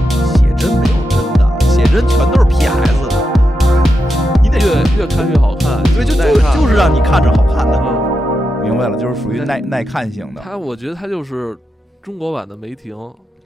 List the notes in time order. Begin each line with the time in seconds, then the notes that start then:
Already playing: D#3 F3 A#3 F4
0.00 C2
0.10 open hi-hat
0.35 C2, kick
0.60 open hi-hat
0.73 C2
0.85 kick, snare
1.10 G1, open hi-hat
1.35 kick
1.60 C2, open hi-hat
1.85 kick, snare
1.99 C2
2.10 open hi-hat
2.35 C2 C4, kick
2.60 open hi-hat
2.74 C2
2.85 kick, snare
3.10 G1, open hi-hat
3.35 kick
3.60 C2, open hi-hat
3.85 kick, snare
3.98 C2
4.10 open hi-hat
4.35 C2, kick
4.60 open hi-hat
4.73 C2
4.85 kick, snare
5.10 G1, open hi-hat
5.35 kick
5.60 C2, open hi-hat
5.85 kick, snare
5.98 G1
6.10 open hi-hat
6.35 C2 C3 G3 A#3 D#4, kick, crash, impact
7.10 mid tom
7.23 floor tom
7.35 kick